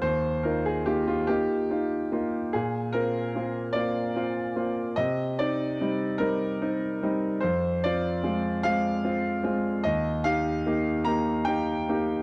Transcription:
\new Staff \with { instrumentName = "Grand piano" } { \time 6/8 \key ees \major \tempo 4. = 49 << { c''8 bes'16 aes'16 g'16 f'16 g'4. | aes'8 bes'4 d''4. | ees''8 d''4 bes'4. | c''8 d''4 f''4. |
ees''8 f''4 bes''8 g''4 | } \\ { ees,8 <ees' f'>8 <bes ees' f'>8 <bes ees' f'>8 <ees' f'>8 <bes ees' f'>8 | bes,8 <c' f'>8 <bes c' f'>8 <bes c' f'>8 <c' f'>8 <bes c' f'>8 | c8 <c' ees'>8 <g c' ees'>8 <g c' ees'>8 <c' ees'>8 <g c' ees'>8 | f,8 <c' f'>8 <aes c' f'>8 <aes c' f'>8 <c' f'>8 <aes c' f'>8 |
ees,8 <ees' g'>8 <bes ees' g'>8 <bes ees' g'>8 <ees' g'>8 <bes ees' g'>8 | } >> }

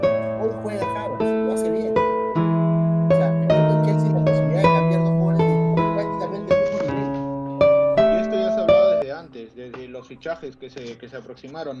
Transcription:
\new Staff \with { instrumentName = "Nylon-string guitar" } { \time 6/8 \key e \mixolydian \tempo 4. = 53 << { cis''4 b'8 a'4 b'8~ | b'4 cis''8 dis''4 cis''8 | b'4 a'8 b'4 cis''8~ | \key a \phrygian cis''4 d''8 e''4 d''8 | } \\ { a,4. <a e'>4. | <e gis e'>4. <dis a fis'>4. | e4. <gis e'>4. | cis4. <a g'>4. | } >> }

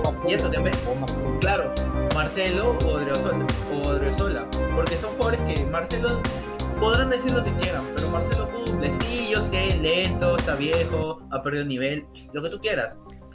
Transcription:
<<
  \new Staff \with { instrumentName = "Analog polysynth" } { \time 4/4 \key c \minor \tempo 4 = 87 c''4. c''8 d''4. c''8 | c''4 g'4. c''4 bes'8 | c''8 bes'8 c''8 c''2~ c''8~ | c''2. r4 | }
  \new Staff \with { instrumentName = "Clean electric guitar" } { \time 4/4 \key c \minor c'16 g'16 c'16 g'16 c'16 ees'16 c'16 g'16 c'16 g'16 c'16 g'16 c'16 ees'16 c'16 g'16 | c'16 g'16 c'16 g'16 c'16 ees'16 c'16 g'16 c'16 g'16 c'16 g'16 c'16 ees'16 c'16 g'16 | f'16 c''16 f'16 c''16 f'16 aes'16 f'16 c''16 f'16 c''16 f'16 c''16 f'16 aes'16 f'16 c''16 | f'16 c''16 f'16 c''16 f'16 aes'16 f'16 c''16 f'16 c''16 f'16 c''16 f'16 aes'16 f'16 c''16 | }
  \new Staff \with { instrumentName = "Analog synth pad" } { \time 4/4 \key c \minor <g c' ees'>1~ | <g c' ees'>1 | <aes c' f'>1~ | <aes c' f'>1 | }
  \new Staff \with { instrumentName = "Analog synth bass" } { \clef bass \time 4/4 \key c \minor c,16 r16 c,16 c,16 g,,16 r16 g,,16 g,,16 c,16 r16 c,16 c,16 c,16 r16 c,16 c,16 | c,16 r16 c,16 c,16 g,,16 r16 c,16 c,16 bes,,16 r16 c,16 c,16 ees,16 r16 ees,16 ees,16 | f,,16 r16 f,,16 f,,16 c,16 r16 c,16 c,16 f,,16 r16 f,,16 f,,16 f,,16 r16 f,,16 f,,16 | f,,16 r16 f,,16 f,,16 f,16 r16 f,,16 f,,16 ees,,16 r16 f,,16 c,16 f,,16 r16 f,,16 f,,16 | }
  \new DrumStaff \with { instrumentName = "Drums" } \drummode { \time 4/4 <hh bd>8 hh8 <hc hh bd sn>8 hh8 <hh bd>8 hh8 <hc hh bd sn>8 hho8 | <hh bd>8 hh8 <hc hh bd sn>8 hh8 <hh bd>8 hh8 <hc hh bd sn>8 hho8 | <hh bd>8 hh8 <hc hh bd sn>8 hh8 <hh bd>8 hh8 <hc hh bd sn>8 hho8 | <hh bd>8 hh8 <hc hh bd sn>16 sn16 hh8 <hh bd>8 hh8 <hc hh bd sn>8 <hc hho>8 | }
>>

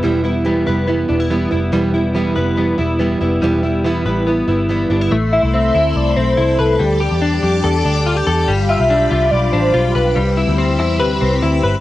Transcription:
<<
  \new Staff \with { instrumentName = "String machine" } { \time 4/4 \key a \minor \tempo 4 = 142 << { r1 | r1 | r1 | <e'' b'' c'''>1 |
<d'' a'' d'''>1 | <f' b'' d'''>1 | <c' b'' e'''>1 | } \\ { r1 | r1 | r1 | a'1 |
g'1~ | g'1 | g'1 | } >> }
  \new Staff \with { instrumentName = "Soft synth lead" } { \time 4/4 \key a \minor r1 | r1 | r1 | r8 e''8 e''4 d''8 c''4 a'8~ |
a'8 r2. r8 | r8 e''8 e''4 d''8 c''4 b'8~ | b'8 r2. r8 | }
  \new Staff \with { instrumentName = "Clean electric guitar" } { \time 4/4 \key a \minor <g b e' b'>8 e'8 b8 b'8 b8 d'16 e'16 b8 e'8 | g8 e'8 b8 b'8 b8 e'8 b8 e'8 | g8 e'8 b8 b'8 b8 e'8 b8 d'16 e'16 | a8 e'8 c'8 e'4 c'8 e'8 b'8 |
g8 g'8 d'8 g'8 a'8 d'8 f'16 g'16 a'8 | g8 f'8 d'8 f'4 d'8 f'8 b'8 | g8 e'8 c'8 e'8 b'8 c'8 e'8 b'8 | }
  \new Staff \with { instrumentName = "Steel-string acoustic guitar" } { \time 4/4 \key a \minor <e g b e'>8 <g b e'>8 <e g b e'>8 <g b e'>8 <e g b e'>8 <g b e'>8 <e g b e'>8 <g b e'>8 | <e g b e'>8 <g b e'>8 <e g b e'>8 <g b e'>8 <e g b e'>8 <g b e'>8 <e g b e'>8 <g b e'>8 | <e g b e'>8 <g b e'>8 <e g b e'>8 <g b e'>8 <e g b e'>8 <g b e'>8 <e g b e'>8 <g b e'>8 | r1 |
r1 | r1 | r1 | }
  \new Staff \with { instrumentName = "Picked electric bass" } { \clef bass \time 4/4 \key a \minor e,,4. f,,4 e,,4 f,,8 | e,,4. f,,4 e,,4 f,,8 | e,,4. a,,4 g,,4 g,,8 | a,,8. c,8. d,8 c,8 b,,8 c,8 c,8 |
d,8. e,8. f,8 e,8 d,4 e,8 | g,,8. b,,8. c,8 b,,8 a,,8 b,,8 b,,8 | c,8. d,8. e,8 d,8 c,8 d,8 g,,8 | }
>>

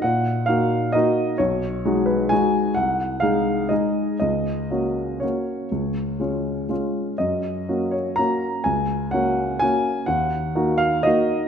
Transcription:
\new Staff \with { instrumentName = "Grand piano" } { \time 3/4 \key fis \major \tempo 4 = 124 << { fis''4 eis''4 dis''4 | cis''4. b'8 gis''4 | fis''4 eis''4 dis''4 | dis''2 cis''4~ |
cis''2 r4 | dis''4. cis''8 ais''4 | gis''4 fis''4 gis''4 | fis''4. eis''8 dis''4 | } \\ { ais,4 <ais dis' fis'>4 <ais dis' fis'>4 | b,,4 <gis dis' fis'>4 <gis dis' fis'>4 | bis,,4 <gis dis' gis'>4 <gis dis' gis'>4 | cis,4 <ais cis' fis'>4 <ais cis' fis'>4 |
cis,4 <gis cis' eis'>4 <gis cis' eis'>4 | fis,4 <ais cis' fis'>4 <ais cis' fis'>4 | cis,4 <ais cis' fis'>4 <ais cis' fis'>4 | dis,4 <ais dis' fis'>4 <ais dis' fis'>4 | } >> }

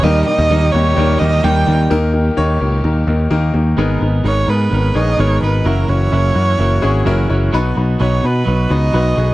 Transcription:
<<
  \new Staff \with { instrumentName = "Erhu" } { \time 4/4 \key dis \phrygian \tempo 4 = 128 dis''8 dis''4 cis''4 dis''8 g''8. r16 | r1 | \key gis \minor r4 cis''8 b'4 dis''8 cis''8 b'8 | ais'8 cis''2. r8 |
r4 cis''8 b'4 dis''4. | }
  \new Staff \with { instrumentName = "Grand piano" } { \time 4/4 \key dis \phrygian <g ais dis' g' ais'>8 <g ais dis' g' ais'>8 <g ais dis' g' ais'>8 <g ais dis' g' cis''>8 <g ais dis' g' ais'>8 <g ais dis' g' ais'>8 <g ais dis' g' ais'>8 <g ais dis' g' ais'>8 | <ais dis' g' ais'>8 <ais dis' g' ais'>8 <ais dis' g' cis''>8 <ais dis' g' ais'>8 <ais dis' g' ais'>8 <ais dis' g' ais'>8 <ais dis' g' ais'>8 <ais dis' g' ais'>8 | \key gis \minor <b dis' gis' ais'>8 <b dis' gis' ais'>8 <b dis' gis' ais'>8 <b dis' gis' ais'>8 <b dis' gis' ais'>8 <b dis' gis' cis''>8 <b dis' gis' ais'>8 <b dis' gis' ais'>8 | <cis' e' fis' ais'>8 <cis' e' fis' ais'>8 <cis' e' fis' ais'>8 <cis' e' fis' ais'>8 <cis' e' fis' ais'>8 <cis' e' fis' gis'>8 <cis' e' fis' ais'>8 <cis' e' fis' cis''>8 |
<b dis' fis' b'>8 <b dis' fis' b'>8 <b dis' fis' b'>8 <b dis' fis' b'>8 <b dis' fis' b'>8 <b dis' fis' b'>8 <b dis' fis' b'>8 <b dis' fis' gis'>8 | }
  \new Staff \with { instrumentName = "Grand piano" } { \clef bass \time 4/4 \key dis \phrygian dis4. r2 r8 | dis4. r2 r8 | \key gis \minor gis,4. r2 r8 | r1 |
b,4. r2 r8 | }
  \new Staff \with { instrumentName = "Clean electric guitar" } { \time 4/4 \key dis \phrygian <dis g ais dis' g'>8 <ais dis' g'>8 <dis g ais dis' g'>8 <ais dis' g'>8 <g ais dis' g'>8 <ais dis' g'>8 <dis g ais dis' g'>8 <ais dis' g'>8 | r1 | \key gis \minor <gis, dis gis b dis' ais'>8 <gis b dis' ais'>8 <gis, dis gis b dis' ais'>8 <gis b dis' ais'>8 <gis b dis' ais'>8 <gis b dis' ais'>8 <gis, dis gis b dis' ais'>8 <gis b dis' ais'>8 | <fis, cis e ais e' fis'>8 <e ais e' fis'>8 <fis, cis e ais e' fis'>8 <e ais e' fis'>8 <e ais e' fis'>8 <e ais e' fis'>8 <fis, cis e ais e' fis'>8 <e ais e' fis'>8 |
<b, fis b dis' fis'>8 <b dis' fis'>8 <b, fis b dis' fis'>8 <b dis' fis'>8 <fis b dis' fis'>8 <b dis' fis'>8 <b, fis b dis' fis'>8 <b dis' fis'>8 | }
  \new Staff \with { instrumentName = "String section" } { \clef bass \time 4/4 \key dis \phrygian <ais, dis g dis' g'>1 | <ais, dis g dis' g'>1 | \key gis \minor r1 | r1 |
r1 | }
  \new Staff \with { instrumentName = "Picked electric bass" } { \clef bass \time 4/4 \key dis \phrygian dis,8 r16 dis,16 dis,8 dis,8 dis,8 dis,8 dis,8 dis,8 | dis,4 dis,8 cis,8 dis,8 dis,8 dis,8 dis,8 | \key gis \minor gis,,8 gis,,8 gis,,8 gis,8 gis,,8 ais,,8 gis,,8 gis,,8 | fis,,8 fis,,8 fis,,8 fis,8 fis,,8 gis,,8 fis,,8 fis,,8 |
b,,8 b,,8 b,,8 b,8 b,,8 cis,8 b,,8 b,,8 | }
>>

